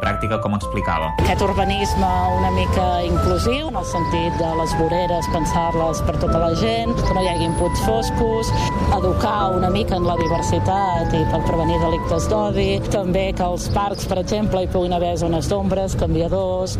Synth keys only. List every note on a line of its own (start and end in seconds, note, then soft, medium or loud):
6.24 7.78 C3 medium
6.24 7.79 A3 medium
6.28 7.81 E4 medium
6.28 7.82 C5 medium
7.80 8.77 B2 medium
7.80 8.78 G3 medium
7.84 8.79 D4 medium
7.84 8.80 B4 medium
8.79 9.38 B2 soft
8.79 9.39 G3 soft
8.79 9.39 D4 soft
8.79 9.40 D5 medium
9.36 10.90 C3 medium
9.36 10.91 A3 medium
9.40 10.92 F4 medium
9.40 10.93 C5 medium
10.92 12.27 B2 medium
10.92 12.28 G#3 medium
10.96 12.29 E4 medium
10.96 12.30 B4 medium
12.30 12.50 B2 medium
12.30 12.50 G#3 soft
12.30 12.51 E4 soft
12.30 12.51 B4 medium
12.48 13.94 C3 medium
12.48 13.94 A3 medium
12.52 13.94 E4 medium
12.52 13.94 C5 medium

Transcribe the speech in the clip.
pràctica, com explicava. Aquest urbanisme una mica inclusiu, en el sentit de les voreres, pensar-les per tota la gent, que no hi hagi inputs foscos, educar una mica en la diversitat i per prevenir delictes d'odi, d'odi, també que als parcs, per exemple, hi puguin haver zones d'ombres, canviadors...